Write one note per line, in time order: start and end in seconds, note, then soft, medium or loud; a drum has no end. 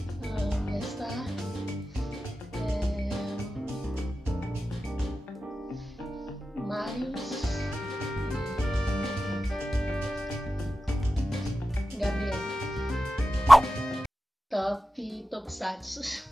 0.00 0.17 F1 medium
0.09 0.25 F3 medium
0.09 closed hi-hat soft
0.22 0.48 G1 medium
0.22 0.51 A#3 medium
0.22 0.51 D4 medium
0.22 0.51 F4 medium
0.22 0.51 A4 medium
0.22 closed hi-hat medium
0.22 claves medium
0.22 shekere soft
0.37 0.53 D3 medium
0.37 kick medium
0.37 closed hi-hat soft
0.37 shekere medium
0.51 0.76 G1 loud
0.51 kick medium
0.51 closed hi-hat medium
0.51 shekere medium
0.68 0.83 F3 medium
0.68 claves medium
0.80 1.09 A#3 medium
0.80 1.09 D4 medium
0.80 1.09 F4 medium
0.80 1.10 C5 medium
0.80 snare medium
0.80 closed hi-hat medium
0.80 shekere medium
0.97 closed hi-hat soft
0.97 shekere soft
1.09 1.25 D3 medium
1.09 closed hi-hat medium
1.09 claves medium
1.09 shekere medium
1.26 1.50 G2 medium
1.26 snare soft
1.26 closed hi-hat soft
1.38 1.54 F3 medium
1.38 1.67 A#3 medium
1.38 1.67 D4 medium
1.38 1.67 F4 medium
1.38 1.68 A4 loud
1.38 open hi-hat medium
1.38 shekere medium
1.53 1.79 G2 medium
1.53 snare soft
1.53 closed hi-hat soft
1.53 shekere soft
1.67 1.84 D3 medium
1.67 closed hi-hat medium
1.67 claves medium
1.67 shekere medium
1.95 2.12 C3 medium
1.95 2.25 A#3 medium
1.95 2.25 D4 medium
1.95 2.25 F4 medium
1.95 2.26 A4 medium
1.95 2.24 D5 medium
1.95 kick medium
1.95 closed hi-hat soft
1.95 shekere medium
2.11 snare soft
2.11 claves medium
2.11 shekere soft
2.25 2.33 D3 medium
2.25 2.80 F5 medium
2.25 closed hi-hat medium
2.25 shekere medium
2.40 2.48 F3 medium
2.40 closed hi-hat soft
2.52 2.67 A#1 medium
2.52 2.70 F3 medium
2.52 2.82 A#3 medium
2.52 2.82 D4 medium
2.52 2.82 F4 medium
2.52 2.83 A4 medium
2.52 snare soft
2.52 closed hi-hat soft
2.52 claves medium
2.52 shekere soft
2.68 kick medium
2.68 closed hi-hat soft
2.68 shekere medium
2.82 3.07 C2 medium
2.82 2.99 F3 medium
2.82 kick medium
2.82 closed hi-hat medium
2.82 shekere medium
2.99 claves medium
3.10 3.28 D#3 medium
3.10 3.40 A#3 medium
3.10 3.40 D4 medium
3.10 3.40 D#4 medium
3.10 3.40 G4 medium
3.10 snare medium
3.10 closed hi-hat soft
3.10 shekere medium
3.26 snare soft
3.26 shekere soft
3.38 3.55 D3 medium
3.38 muted fingered electric bass stroke soft
3.38 closed hi-hat medium
3.38 claves medium
3.38 shekere medium
3.56 3.67 C3 medium
3.67 3.85 C3 medium
3.67 3.97 A#3 medium
3.67 3.97 D4 medium
3.67 3.97 D#4 medium
3.67 3.98 G4 medium
3.67 muted fingered electric bass stroke soft
3.67 open hi-hat medium
3.67 shekere medium
3.83 4.09 C2 medium
3.83 closed hi-hat soft
3.83 shekere soft
3.97 4.14 D3 medium
3.97 closed hi-hat medium
3.97 claves medium
3.97 shekere medium
4.26 4.40 F2 medium
4.26 4.36 D3 medium
4.26 4.55 A#3 medium
4.26 4.55 D4 medium
4.26 4.55 D#4 medium
4.26 4.56 A4 medium
4.26 kick medium
4.26 closed hi-hat medium
4.26 shekere medium
4.42 4.78 A#1 medium
4.42 4.58 G3 medium
4.42 claves medium
4.42 shekere soft
4.55 closed hi-hat medium
4.55 shekere medium
4.71 4.87 F3 medium
4.71 snare soft
4.71 closed hi-hat soft
4.84 5.08 C2 medium
4.84 5.13 A#3 medium
4.84 5.13 D4 medium
4.84 5.13 D#4 medium
4.84 5.14 G4 medium
4.84 closed hi-hat soft
4.84 claves medium
4.84 shekere soft
4.99 5.15 D3 medium
4.99 kick medium
4.99 snare soft
4.99 closed hi-hat soft
4.99 shekere medium
5.28 5.44 G3 medium
5.41 5.70 A#3 medium
5.41 5.70 D4 medium
5.41 5.71 D#4 medium
5.41 5.71 G4 medium
5.71 5.86 C3 medium
5.98 6.16 D#3 medium
5.98 6.27 A#3 medium
5.98 6.28 D4 medium
5.98 6.28 D#4 medium
5.98 6.28 A#4 medium
6.28 6.44 D3 medium
6.56 6.73 C3 medium
6.56 6.85 A#3 medium
6.56 6.85 D4 medium
6.56 6.86 D#4 medium
6.56 6.86 G4 medium
6.86 6.95 D3 medium
6.86 snare soft
7.02 7.09 F3 medium
7.14 7.30 G3 medium
7.14 7.43 A#3 medium
7.14 7.43 D4 medium
7.14 7.44 D#4 medium
7.14 7.44 G4 medium
7.14 snare medium
7.31 snare medium
7.43 7.68 G1 loud
7.43 7.60 F3 medium
7.43 7.76 D4 medium
7.43 7.75 G4 medium
7.43 kick medium
7.43 crash medium
7.43 shekere medium
7.60 claves medium
7.72 7.89 D#3 medium
7.72 8.31 G4 medium
7.72 8.30 A#4 loud
7.72 closed hi-hat medium
7.72 shekere medium
7.88 snare soft
7.88 shekere soft
8.00 8.17 D3 medium
8.00 snare soft
8.00 closed hi-hat medium
8.00 claves medium
8.00 shekere medium
8.16 8.41 G1 medium
8.30 8.46 C3 medium
8.30 8.57 C5 medium
8.30 closed hi-hat medium
8.30 shekere soft
8.34 8.59 A4 medium
8.46 muted fingered electric bass stroke soft
8.46 closed hi-hat medium
8.58 8.83 G1 loud
8.58 8.74 D3 medium
8.58 9.42 D5 loud
8.58 kick medium
8.58 closed hi-hat medium
8.58 claves medium
8.58 shekere medium
8.63 9.43 A#4 medium
8.74 kick medium
8.74 shekere medium
8.87 9.01 G2 loud
8.87 8.96 D3 medium
8.87 kick medium
8.87 closed hi-hat medium
8.87 shekere medium
9.03 9.19 G3 medium
9.03 snare medium
9.03 closed hi-hat medium
9.03 claves medium
9.03 shekere soft
9.16 9.41 G2 medium
9.16 closed hi-hat medium
9.16 shekere medium
9.32 9.48 F3 medium
9.44 kick medium
9.44 closed hi-hat medium
9.44 claves medium
9.44 shekere soft
9.50 11.16 D4 medium
9.50 11.16 G4 loud
9.60 9.77 D3 medium
9.60 shekere medium
9.73 9.98 G1 loud
9.73 kick medium
9.73 closed hi-hat medium
9.73 shekere medium
9.88 10.05 F3 medium
9.88 claves medium
10.02 snare soft
10.02 closed hi-hat medium
10.02 shekere medium
10.17 closed hi-hat medium
10.17 shekere soft
10.30 10.46 D3 medium
10.30 closed hi-hat medium
10.30 claves medium
10.30 shekere loud
10.46 10.71 G1 loud
10.59 10.76 F3 medium
10.59 closed hi-hat medium
10.59 shekere soft
10.75 muted fingered electric bass stroke soft
10.88 11.13 G1 loud
10.88 11.05 D3 medium
10.88 kick medium
10.88 closed hi-hat medium
10.88 claves medium
10.88 shekere medium
11.03 kick medium
11.03 shekere medium
11.16 11.47 G2 medium
11.16 11.34 C3 medium
11.16 kick medium
11.16 closed hi-hat medium
11.16 shekere medium
11.32 snare medium
11.32 closed hi-hat medium
11.32 claves medium
11.32 shekere soft
11.45 11.70 A#1 medium
11.45 11.55 D3 medium
11.45 closed hi-hat medium
11.45 shekere medium
11.62 11.69 F3 medium
11.74 11.92 G3 medium
11.74 kick medium
11.74 closed hi-hat medium
11.74 claves medium
11.74 shekere soft
11.90 closed hi-hat medium
11.90 shekere medium
12.03 12.28 C2 loud
12.03 12.20 F3 medium
12.03 12.30 G4 loud
12.03 kick medium
12.03 closed hi-hat medium
12.03 shekere medium
12.07 12.32 D#4 medium
12.20 claves medium
12.32 12.49 D#3 medium
12.32 12.93 G4 medium
12.32 12.92 A#4 loud
12.32 closed hi-hat medium
12.32 shekere medium
12.47 snare soft
12.47 shekere soft
12.60 12.78 D3 medium
12.60 closed hi-hat medium
12.60 claves medium
12.60 shekere medium
12.77 13.01 C2 medium
12.89 13.06 C3 medium
12.89 13.22 A4 medium
12.89 13.21 C5 medium
12.89 closed hi-hat medium
12.89 shekere soft
13.05 muted fingered electric bass stroke soft
13.05 closed hi-hat medium
13.18 13.43 C2 loud
13.18 13.35 D3 medium
13.18 14.06 C5 medium
13.18 14.06 D#5 loud
13.18 kick medium
13.18 closed hi-hat medium
13.18 claves medium
13.18 shekere medium
13.33 kick medium
13.33 snare soft
13.33 shekere medium
13.46 13.61 C3 loud
13.46 13.56 D3 medium
13.46 kick medium
13.46 snare soft
13.46 closed hi-hat medium
13.46 shekere medium
13.63 13.79 G3 medium
13.63 snare medium
13.63 closed hi-hat medium
13.63 claves medium
13.63 shekere soft
13.75 14.02 C3 medium
13.75 closed hi-hat medium
13.75 shekere medium
13.91 14.06 F3 medium
13.91 snare soft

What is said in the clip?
um, Lestar, é, Marius e hum, Gabriele. Top Tokusatsu.